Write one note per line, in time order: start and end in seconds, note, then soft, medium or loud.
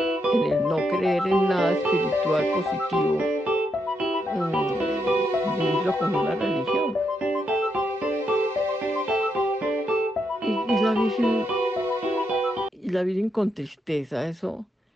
0.00 0.15 E4 medium
0.00 0.34 F#4 medium
0.00 0.15 B4 medium
0.00 0.34 B4 medium
0.24 0.42 G4 medium
0.24 0.42 B4 medium
0.24 0.30 D6 medium
0.51 3.56 G4 medium
0.51 3.55 C5 medium
0.51 0.69 D5 medium
0.64 0.70 C6 medium
0.78 0.95 D4 medium
0.78 0.95 G4 medium
0.92 0.98 C6 medium
1.05 1.11 E5 medium
1.05 1.22 G5 medium
1.18 1.24 E6 medium
1.31 1.49 G4 medium
1.31 1.38 C6 medium
1.58 1.76 D4 medium
1.58 1.76 A4 medium
1.85 2.03 G4 medium
1.85 2.03 A4 medium
1.85 1.91 D6 medium
2.12 2.30 D5 medium
2.25 2.31 C6 medium
2.39 2.56 D4 medium
2.39 2.56 G4 medium
2.52 2.58 C6 medium
2.66 2.72 E5 medium
2.66 2.83 G5 medium
2.79 2.85 E6 medium
2.92 3.10 G4 medium
2.92 2.98 C6 medium
3.20 3.37 D4 medium
3.20 3.37 A4 medium
3.46 3.64 G4 medium
3.46 3.64 A4 medium
3.46 3.52 D6 medium
3.73 6.77 F#4 medium
3.73 6.77 B4 medium
3.73 3.90 E5 medium
3.87 3.93 B5 medium
4.00 4.17 E4 medium
4.00 4.17 G4 medium
4.13 4.19 B5 medium
4.26 4.33 E5 medium
4.26 4.44 G5 medium
4.40 4.46 E6 medium
4.53 4.71 G4 medium
4.53 4.59 B5 medium
4.80 4.97 E4 medium
4.80 4.97 B4 medium
5.07 5.24 G4 medium
5.07 5.24 B4 medium
5.07 5.13 D6 medium
5.34 5.51 E5 medium
5.47 5.53 B5 medium
5.60 5.78 E4 medium
5.60 5.78 G4 medium
5.74 5.80 B5 medium
5.87 5.93 E5 medium
5.87 6.05 G5 medium
6.01 6.07 E6 medium
6.14 6.31 G4 medium
6.14 6.32 G4 medium
6.14 6.20 B5 medium
6.41 6.58 E4 medium
6.41 6.58 B4 medium
6.67 6.85 G4 medium
6.67 6.85 B4 medium
6.67 6.74 D6 medium
6.94 9.98 G4 medium
6.94 9.98 C5 medium
6.94 7.12 D5 medium
7.08 7.14 C6 medium
7.21 7.38 D4 medium
7.21 7.39 G4 medium
7.35 7.41 C6 medium
7.48 7.65 A4 medium
7.48 7.54 E5 medium
7.48 7.66 G5 medium
7.61 7.67 E6 medium
7.75 7.92 G4 medium
7.75 7.81 C6 medium
8.01 8.19 D4 medium
8.01 8.19 A4 medium
8.01 8.07 C6 medium
8.28 8.46 G4 medium
8.28 8.46 A4 medium
8.28 8.34 D6 medium
8.56 8.73 D5 medium
8.68 8.74 C6 medium
8.81 8.99 D4 medium
8.81 8.99 G4 medium
8.95 9.01 C6 medium
9.08 9.26 A4 medium
9.08 9.15 E5 medium
9.08 9.26 G5 medium
9.22 9.28 E6 medium
9.35 9.53 G4 medium
9.35 9.41 C6 medium
9.62 9.79 D4 medium
9.62 9.80 A4 medium
9.62 9.68 C6 medium
9.88 10.06 G4 medium
9.88 10.06 A4 medium
9.88 9.95 D6 medium
10.15 12.69 F#4 medium
10.15 12.69 B4 medium
10.15 10.33 E5 medium
10.29 10.35 B5 medium
10.42 10.60 E4 medium
10.42 10.60 G4 medium
10.56 10.62 B5 medium
10.69 10.87 B4 medium
10.69 10.75 E5 medium
10.69 10.87 G5 medium
10.83 10.89 E6 medium
10.96 11.13 G4 medium
10.96 11.02 B5 medium
11.23 11.40 E4 medium
11.23 11.40 B4 medium
11.23 11.29 B5 medium
11.49 11.67 G4 medium
11.49 11.67 B4 medium
11.49 11.56 D6 medium
11.76 11.94 E5 medium
11.90 11.96 B5 medium
12.03 12.20 E4 medium
12.03 12.21 G4 medium
12.16 12.22 B5 medium
12.29 12.47 B4 medium
12.29 12.36 E5 medium
12.29 12.47 G5 medium
12.43 12.49 E6 medium
12.57 12.69 G4 medium
12.57 12.63 B5 medium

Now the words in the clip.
en el no creer en nada espiritual positivo, mm, eh, vivirlo como una religión. Y, y la Virgen, y la Virgen con tristeza, eso,